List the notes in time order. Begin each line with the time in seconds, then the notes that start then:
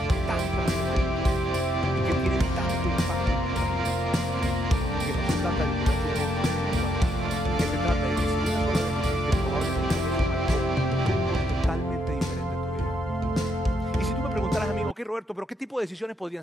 Already playing: A3 D4 A4 D6
0.09 F1 F2 F3 C4 E4 G4 C5 D5 E5 G5, kick, floor tom, tambourine
0.38 C4 E4 G4 D5, tambourine
0.53 floor tom
0.67 F1 F3 C4 E4 G4 D5, snare, tambourine
0.95 F1 C4 G4 D5, kick, floor tom
0.99 E4
1.24 F1 C4 E4 G4, kick, floor tom, tambourine
1.28 D5
1.53 F1 C4 G4 D5, tambourine
1.57 E4
1.82 F1 F3 C4 E4 G4 D5, high tom
1.97 mid tom
2.10 F1 C4 G4 D5, mid tom
2.15 E4
2.26 floor tom
2.40 F1 F2 F3 A#3 C4 F4 A#4 D5 F5 A#5, kick, floor tom, crash, tambourine
2.68 A#3 F4 A#4 D5, tambourine
2.72 C4
2.84 floor tom
2.97 F1 F3 A#3 C4 F4 A#4 D5, snare, tambourine
3.26 F1 A#3 F4 A#4 D5, kick, floor tom
3.30 C4
3.55 F1 C4 F4 A#4, floor tom, tambourine
3.59 D5
3.83 F1 A#3 F4 A#4 D5, tambourine
3.87 C4
4.12 F1 F3 A#3 C4 F4 A#4 D5, snare, tambourine
4.40 F1 A#3 F4 A#4 D5, floor tom, tambourine
4.45 C4
4.70 F1 F2 G3 A#3 D4 G4 A4 A#4 D5 G5 A5 D6, kick, floor tom, tambourine
4.98 A#3 A#4 D5, tambourine
5.03 G4
5.14 floor tom
5.28 F1 G3 D4 G4 A#4 D5, snare, tambourine
5.56 F1 A#3 A#4 D5, floor tom
5.60 G4
5.85 F1 D4 G4 A4 A#4, kick, floor tom, tambourine
5.89 D5
6.14 F1 A#3 A#4 D5, tambourine
6.18 G4
6.43 F1 G3 D4 G4 A4 A#4 D5, snare, tambourine
6.72 F1 A#3 A#4 D5, floor tom, tambourine
6.76 G4
7.01 F1 F2 F3 A3 D4 F4 A4 D5 F5, kick, floor tom, tambourine
7.30 A3 A4 D5, tambourine
7.34 D4
7.45 floor tom
7.58 F1 F3 A3 D4 A4 D5, snare, tambourine
7.86 F1 A3 A4 D5, kick
7.91 D4
8.16 F1 A3 D4 F4 A4, floor tom, tambourine
8.20 D5
8.44 F1 A3 A4 D5, tambourine
8.49 D4
8.61 floor tom
8.73 F1 F3 A3 D4 F4 A4 D5, snare, tambourine
9.02 F1 A3 D4 A4 D5, floor tom, tambourine
9.31 F1 F2 F3 C4 E4 G4 C5 D5 E5 G5, kick, floor tom, tambourine
9.60 C4 E4 G4 D5, tambourine
9.76 floor tom
9.89 F1 F3 C4 E4 G4 D5, snare, tambourine
10.18 F1 C4 G4 D5, kick, floor tom
10.22 E4
10.46 F1 C4 E4 G4, kick, snare
10.50 D5
10.75 F1 C4 G4 D5, high tom
10.80 E4
10.92 high tom
11.05 F1 F3 C4 E4 G4 D5, mid tom
11.33 F1 C4 G4 D5, floor tom
11.38 E4
11.49 floor tom
11.63 F1 F2 A4 C5 F5 C6, kick, floor tom
11.93 C4
12.07 floor tom
12.21 F1 A4, snare
12.50 F1 C4
12.78 F1 A4, floor tom
13.07 F1 A3
13.22 floor tom
13.36 F1 C4, snare
13.65 F1 A3, kick, floor tom
13.94 F1 F2 A4, floor tom
14.23 C4
14.38 floor tom
14.52 F1 A4, snare
14.81 F1 C4